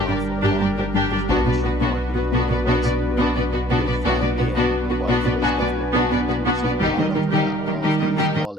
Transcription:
Already playing: sub bass G1, analog synth pad G3 D4 G4 A#4, grand piano C6
0.08 cello section G2, viola section D4 G4, synth arpeggio sound D4, violin section A#4 D5
0.43 cello section G2, synth arpeggio sound G3, viola section D4 G4, violin section D4 G4
0.60 cello section G2, synth arpeggio sound A#3, viola section D4 G4, violin section A#4 D5
0.77 cello section G2, viola section D4 G4, synth arpeggio sound G4, violin section G4 A#4
0.94 cello section G2, synth arpeggio sound G3, violin section D4 G4, viola section D4 G4
1.11 cello section G2, viola section D4 G4, synth arpeggio sound G4, violin section A#4 D5
1.29 sub bass B1, cello section B2, analog synth pad B3 D4 F#4 B4, synth arpeggio sound B3, viola section B3 F#4, violin section D4 F#4, grand piano A5, taiko
1.46 cello section B2, viola section B3 F#4, synth arpeggio sound D4, violin section B4 D5
1.64 cello section B2, viola section B3 F#4, violin section F#4 B4, synth arpeggio sound B4
1.80 cello section B2, viola section B3 F#4, synth arpeggio sound B3, violin section D4 F#4
2.15 cello section B2, viola section B3 F#4, synth arpeggio sound F#4, violin section F#4 B4
2.32 cello section B2, synth arpeggio sound B3, viola section B3 F#4, violin section D4 F#4
2.49 cello section B2, viola section B3 F#4, synth arpeggio sound F#4, violin section B4 D5
2.66 cello section B2, viola section B3 F#4, synth arpeggio sound B3, violin section D4 F#4
2.84 cello section B2, viola section B3 F#4, synth arpeggio sound F#4, violin section B4 D5
3.18 cello section B2, viola section B3 F#4, synth arpeggio sound B3, violin section D4 F#4
3.36 cello section B2, viola section B3 F#4, synth arpeggio sound D4, violin section B4 D5
3.52 cello section B2, viola section B3 F#4, violin section F#4 B4, synth arpeggio sound B4
3.69 cello section B2, viola section B3 F#4, synth arpeggio sound B3, violin section D4 F#4
3.87 cello section B2, viola section B3 F#4, violin section B4 D5, synth arpeggio sound B4
4.04 sub bass B1, cello section B2, viola section B3 F#4, synth arpeggio sound B3, analog synth pad B3 D4 F#4 B4, violin section D4 F#4
4.21 cello section B2, viola section B3 F#4, synth arpeggio sound D4, violin section B4 D5
4.37 cello section B2, viola section B3 F#4, violin section F#4 B4, synth arpeggio sound B4
4.56 cello section B2, viola section B3 F#4, synth arpeggio sound B3, violin section D4 F#4
4.90 cello section B2, viola section B3 F#4, violin section F#4 B4, synth arpeggio sound F#4
5.08 cello section B2, synth arpeggio sound B3, viola section B3 F#4, violin section D4 F#4
5.25 cello section B2, viola section B3 F#4, synth arpeggio sound F#4, violin section B4 D5
5.41 cello section B2, synth arpeggio sound B3, viola section B3 F#4, violin section D4 F#4, grand piano G#5
5.59 cello section B2, viola section B3 F#4, synth arpeggio sound F#4, violin section B4 D5
5.94 cello section B2, viola section B3 F#4, synth arpeggio sound B3, violin section D4 F#4
6.11 cello section B2, viola section B3 F#4, synth arpeggio sound D4, violin section B4 D5
6.28 cello section B2, viola section B3 F#4, violin section F#4 B4, synth arpeggio sound B4
6.45 cello section B2, viola section B3 F#4, synth arpeggio sound B3, violin section D4 F#4
6.63 cello section B2, viola section B3 F#4, violin section B4 D5, synth arpeggio sound B4
6.80 sub bass D#1, cello section D#3, synth arpeggio sound D#3, viola section G3 G4, analog synth pad G3 D#4 A#4, violin section D#4 G4, taiko
6.97 cello section D#3, viola section G3 G4, synth arpeggio sound G3, violin section A#4 D#5
7.14 cello section D#3, viola section G3 G4, synth arpeggio sound D#4, violin section G4 A#4
7.31 synth arpeggio sound D#3, cello section D#3, viola section G3 G4, violin section D#4 G4
7.66 cello section D#3, viola section G3 G4, synth arpeggio sound A#3, violin section G4 A#4
7.83 cello section D#3, synth arpeggio sound D#3, viola section G3 G4, violin section D#4 G4
8.00 cello section D#3, viola section G3 G4, synth arpeggio sound A#3, violin section A#4 D#5
8.17 cello section D#3, synth arpeggio sound D#3, viola section G3 G4, violin section D#4 G4
8.35 cello section D#3, viola section G3 G4, synth arpeggio sound A#3, violin section A#4 D#5

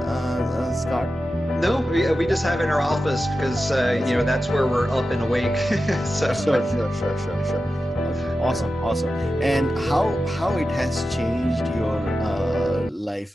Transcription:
Already playing: string section D3 G3 B3 E4, grand piano B3 E4 G4 D5 E5, soft synth lead D5
0.07 picked electric bass F#1
0.38 picked electric bass E1, grand piano B2 B3 E4 G4 D5, string section D4, soft synth lead E5
0.70 picked electric bass E1
0.85 grand piano B3 E4 G4 E5
1.01 picked electric bass E1, soft synth lead D5
1.33 picked electric bass E2
1.48 grand piano B3 E4 G4 D5
1.65 picked electric bass E1, soft synth lead B4
1.95 picked electric bass E1, grand piano B3 E4 G4 B4
2.28 picked electric bass E1, soft synth lead G5
2.43 grand piano B3 E4 G4 D5
2.59 picked electric bass F#1
2.90 picked electric bass G1, grand piano G2 D3 B3 G4 A4 D5, string section A3 G4, soft synth lead G5
3.22 picked electric bass G1
3.38 grand piano B3 G4 A4 D5
3.54 picked electric bass G1, soft synth lead E5
3.85 picked electric bass G2
4.01 grand piano B3 G4 A4 D5
4.17 picked electric bass G1, soft synth lead D5
4.48 picked electric bass G1, grand piano B3 G4 A4 D5
4.80 picked electric bass G1, soft synth lead D5
4.96 grand piano B3 G4 A4 D5
5.12 picked electric bass F#1
5.42 picked electric bass G1, grand piano G2 D3 B3 G4 A4 D5, soft synth lead D5
5.75 picked electric bass G1, soft synth lead E5
5.91 grand piano B3 G4 A4 D5
6.07 picked electric bass G1
6.38 picked electric bass G2, soft synth lead D5
6.54 grand piano B3 G4 A4 D5
6.70 picked electric bass G1
7.00 picked electric bass G1, grand piano B3 G4 A4 D5
7.33 picked electric bass G1, soft synth lead D5
7.48 grand piano B3 G4 A4 D5
7.65 picked electric bass F#1
7.96 picked electric bass E1, grand piano B2 B3 E4 G4 D5, string section D3 G3 E4, soft synth lead D5
8.28 picked electric bass E1
8.43 grand piano B3 E4 G4 D5
8.59 picked electric bass E1, soft synth lead B4
8.91 picked electric bass E2
9.06 grand piano B3 E4 G4 E5
9.23 picked electric bass E1, soft synth lead A4
9.53 picked electric bass E1, grand piano B3 E4 G4 B4
9.86 picked electric bass E1, soft synth lead B4
10.01 grand piano B3 E4 G4 D5
10.17 picked electric bass F#1
10.42 soft synth lead E5
10.48 picked electric bass E1, grand piano B2 B3 E4 G4 D5, string section A3, soft synth lead D5
10.80 picked electric bass E1
10.95 grand piano B3 E4 G4 E5
11.12 picked electric bass E1, soft synth lead E5
11.43 picked electric bass E2
11.58 grand piano B3 E4 G4 D5
11.75 picked electric bass E1, soft synth lead E5
12.06 picked electric bass E1, grand piano B3 E4 G4 A4
12.38 picked electric bass E1, soft synth lead B4
12.53 grand piano B3 E4 G4 D5
12.69 picked electric bass F#1

